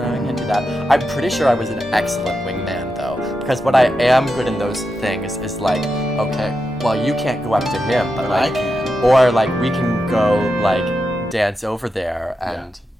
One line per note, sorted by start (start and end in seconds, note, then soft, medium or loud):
0.00 1.88 G1 medium
0.00 1.88 G2 medium
0.00 0.49 A#3 medium
0.00 0.66 A#3 medium
0.00 0.52 C4 medium
0.00 0.35 D4 soft
0.00 0.49 D4 medium
0.00 0.10 F#4 medium
0.00 0.50 G4 medium
0.00 0.49 D5 medium
0.04 0.67 G4 medium
0.35 1.31 D4 soft
0.35 0.51 G5 medium
0.54 0.96 D#5 medium
0.66 1.12 D3 soft
0.66 1.13 A#3 medium
0.66 1.30 A#3 soft
0.66 1.13 G4 soft
0.66 1.31 G4 medium
0.66 1.13 A#4 medium
1.01 1.32 D5 medium
1.30 1.76 A#3 medium
1.30 4.47 A#3 soft
1.30 1.76 D4 soft
1.30 2.23 D4 soft
1.30 1.76 G4 medium
1.30 2.61 G4 medium
1.30 1.79 C5 medium
1.30 1.76 D5 medium
1.80 2.22 D5 medium
1.92 3.75 A#1 medium
1.92 3.75 A#2 medium
1.92 3.83 F3 medium
1.92 2.38 A#3 medium
1.92 2.38 F4 medium
1.92 2.56 F4 medium
1.92 2.38 G#4 medium
1.92 2.38 D5 medium
2.24 2.55 D4 soft
2.24 3.45 F5 medium
2.54 3.15 G#3 soft
2.54 3.00 A#3 soft
2.54 3.17 D4 soft
2.54 3.00 F4 soft
2.54 3.17 F4 medium
2.54 3.00 G#4 medium
2.54 3.00 D5 medium
3.16 3.83 G#3 medium
3.16 3.62 A#3 medium
3.16 4.17 D4 medium
3.16 3.62 F4 medium
3.16 3.85 F4 medium
3.16 3.62 G#4 medium
3.16 3.62 D5 medium
3.78 5.62 A1 medium
3.78 5.62 A2 medium
3.78 5.71 E3 medium
3.78 4.24 A3 medium
3.78 4.24 E4 medium
3.78 4.24 G4 medium
3.78 4.42 G4 medium
3.78 4.24 C#5 medium
4.11 4.42 C#4 soft
4.11 4.27 A4 medium
4.27 4.74 B4 medium
4.41 4.87 A3 medium
4.41 5.03 A3 soft
4.41 5.04 C#4 soft
4.41 4.87 E4 medium
4.41 4.87 G4 soft
4.41 5.04 G4 medium
4.41 4.87 C#5 medium
4.74 5.67 C#5 medium
5.03 5.49 A3 medium
5.03 5.67 A3 medium
5.03 6.04 C#4 medium
5.03 5.49 E4 medium
5.03 5.49 G4 medium
5.03 5.74 G4 medium
5.03 5.50 C#5 medium
5.65 7.53 D2 medium
5.65 7.53 D3 medium
5.65 6.12 A3 medium
5.65 6.30 A3 medium
5.65 6.12 D4 medium
5.65 6.12 F#4 medium
5.65 6.31 F#4 medium
5.65 6.12 D5 medium
5.65 5.73 D5 medium
5.75 5.81 C5 medium
5.83 6.27 D5 medium
5.98 6.30 D4 soft
6.29 6.76 A3 medium
6.29 6.94 A3 soft
6.29 6.76 D4 soft
6.29 6.94 D4 soft
6.29 6.76 F#4 soft
6.29 6.95 F#4 medium
6.29 6.76 A4 medium
6.29 6.80 C5 medium
6.80 7.24 D5 medium
6.93 7.40 A3 soft
6.93 10.15 A3 medium
6.93 7.40 D4 soft
6.93 8.21 D4 medium
6.93 7.40 F#4 medium
6.93 8.27 F#4 medium
6.93 7.40 D5 medium
7.56 9.42 C2 medium
7.56 9.42 C3 medium
7.56 8.20 G3 medium
7.56 8.03 C4 medium
7.56 8.04 D#4 medium
7.56 8.22 D#4 medium
7.56 8.04 G4 medium
7.56 9.48 G4 medium
7.56 8.04 D5 medium
7.61 7.65 G5 medium
7.66 7.72 A5 medium
7.75 7.89 G5 medium
7.92 8.54 F5 medium
8.20 8.83 G3 soft
8.20 8.66 C4 medium
8.20 11.01 D4 soft
8.20 8.67 D#4 soft
8.20 10.93 D#4 medium
8.20 8.67 G4 medium
8.20 8.67 D5 medium
8.55 8.86 D#5 medium
8.83 9.51 G3 medium
8.83 9.29 C4 medium
8.83 9.30 D#4 medium
8.83 9.30 G4 medium
8.83 9.17 C5 medium
8.83 9.30 D5 medium
9.18 9.75 A#4 medium
9.46 11.29 F1 medium
9.46 11.29 F2 medium
9.46 10.08 F3 medium
9.46 9.92 A#3 medium
9.46 9.92 C4 medium
9.46 10.10 C4 medium
9.46 9.92 F4 medium
9.46 9.93 C5 medium
9.46 10.08 D5 medium
10.08 10.70 F3 medium
10.08 10.54 A#3 medium
10.08 10.40 A#3 medium
10.08 10.55 C4 medium
10.08 11.32 C4 medium
10.08 10.55 F4 medium
10.08 10.37 C5 medium
10.08 10.55 C5 medium
10.40 11.32 A#3 medium
10.40 11.32 C5 medium
10.71 11.32 F3 medium
10.71 11.17 A#3 medium
10.71 11.17 C4 medium
10.71 11.17 F4 medium
10.71 11.17 C5 medium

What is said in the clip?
I Mm. can't do that. I'm pretty sure I was an excellent wingman though, because what Mm. I am good in those things is like, okay, well, you can't go up to him, but, But like, I can. or like we can go like dance over there, and